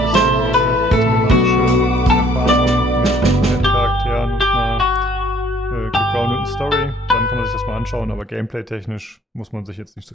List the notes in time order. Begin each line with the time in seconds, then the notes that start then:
Already playing: A1 E3 A3 B3 C4 E4 A4 D5 E5 A5 B5
0.13 A2 E3 C4 E4 C5, snare, closed hi-hat
0.53 B4, closed hi-hat
0.91 A1 A3 B3 C4 E4 A4, kick, closed hi-hat
1.29 B1 B2 F#3 A3 B3 D4 F#4 F#5 D6, kick, closed hi-hat
1.67 B3, closed hi-hat
2.06 F#3 A3 B3 D4 F#4 A4, kick, closed hi-hat
2.45 B2 F#3 A3 B3 D4 F#4 D5, snare
2.66 snare
3.04 snare
3.22 F#1 A3 B3 D4 F#4, snare
3.43 snare
3.60 G1
3.65 G4
4.41 G4
4.80 F#4
5.93 G1 G4
6.72 A4
7.10 B4